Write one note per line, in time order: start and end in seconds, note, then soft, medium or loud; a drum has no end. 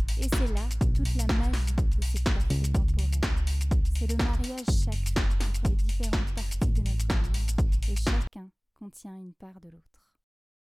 0.00 0.79 A1 medium
0.08 open hi-hat loud
0.22 closed hi-hat medium
0.22 shaker medium
0.32 kick loud
0.32 snare loud
0.32 closed hi-hat medium
0.32 shaker medium
0.47 closed hi-hat soft
0.47 shaker soft
0.57 open hi-hat loud
0.71 closed hi-hat medium
0.71 shaker medium
0.81 2.48 B1 medium
0.81 kick loud
0.81 closed hi-hat soft
0.81 shaker medium
0.95 closed hi-hat soft
0.95 shaker soft
1.05 open hi-hat loud
1.19 closed hi-hat medium
1.19 shaker medium
1.29 kick loud
1.29 snare loud
1.29 closed hi-hat medium
1.29 shaker soft
1.43 closed hi-hat soft
1.43 shaker soft
1.53 snare soft
1.53 open hi-hat loud
1.67 closed hi-hat medium
1.67 shaker medium
1.78 kick loud
1.78 closed hi-hat medium
1.78 shaker medium
1.92 closed hi-hat soft
1.92 shaker soft
2.02 open hi-hat loud
2.16 open hi-hat medium
2.16 shaker medium
2.26 kick loud
2.26 snare loud
2.26 closed hi-hat medium
2.26 shaker medium
2.40 closed hi-hat soft
2.40 shaker soft
2.50 4.42 C#2 medium
2.50 open hi-hat loud
2.64 closed hi-hat medium
2.64 shaker medium
2.74 kick loud
2.74 closed hi-hat medium
2.74 shaker medium
2.88 closed hi-hat soft
2.88 shaker soft
2.99 open hi-hat loud
3.13 closed hi-hat medium
3.13 shaker medium
3.23 kick loud
3.23 snare loud
3.23 closed hi-hat medium
3.23 shaker medium
3.37 closed hi-hat soft
3.37 shaker soft
3.47 open hi-hat loud
3.61 closed hi-hat medium
3.61 shaker medium
3.71 kick loud
3.71 closed hi-hat medium
3.71 shaker medium
3.85 closed hi-hat soft
3.85 shaker soft
3.95 open hi-hat loud
4.09 closed hi-hat soft
4.09 shaker medium
4.19 kick loud
4.19 snare loud
4.19 closed hi-hat soft
4.19 shaker medium
4.33 closed hi-hat soft
4.33 shaker soft
4.44 open hi-hat loud
4.58 closed hi-hat medium
4.58 shaker medium
4.68 6.59 F#1 medium
4.68 kick loud
4.68 closed hi-hat medium
4.68 shaker medium
4.82 closed hi-hat soft
4.82 shaker soft
4.92 open hi-hat loud
5.06 closed hi-hat soft
5.06 shaker medium
5.16 kick loud
5.16 snare loud
5.16 closed hi-hat soft
5.16 shaker medium
5.30 closed hi-hat soft
5.30 shaker soft
5.40 snare soft
5.40 open hi-hat loud
5.54 closed hi-hat medium
5.54 shaker medium
5.65 kick loud
5.65 closed hi-hat soft
5.65 shaker medium
5.79 closed hi-hat soft
5.79 shaker soft
5.89 open hi-hat loud
6.03 open hi-hat medium
6.03 shaker medium
6.13 kick loud
6.13 snare loud
6.13 closed hi-hat soft
6.13 shaker medium
6.27 closed hi-hat soft
6.27 shaker soft
6.37 open hi-hat loud
6.51 closed hi-hat soft
6.51 shaker medium
6.62 8.27 A1 medium
6.62 kick loud
6.62 closed hi-hat soft
6.62 shaker medium
6.75 closed hi-hat soft
6.75 shaker soft
6.86 open hi-hat loud
7.00 closed hi-hat medium
7.00 shaker medium
7.10 kick loud
7.10 snare loud
7.10 closed hi-hat soft
7.10 shaker medium
7.24 closed hi-hat soft
7.24 shaker soft
7.34 open hi-hat loud
7.48 closed hi-hat medium
7.48 shaker medium
7.58 kick loud
7.58 closed hi-hat medium
7.58 shaker medium
7.72 closed hi-hat soft
7.72 shaker soft
7.83 open hi-hat loud
7.96 closed hi-hat medium
7.96 shaker medium
8.07 kick loud
8.07 snare loud
8.07 closed hi-hat soft
8.07 shaker medium
8.21 closed hi-hat soft
8.21 shaker soft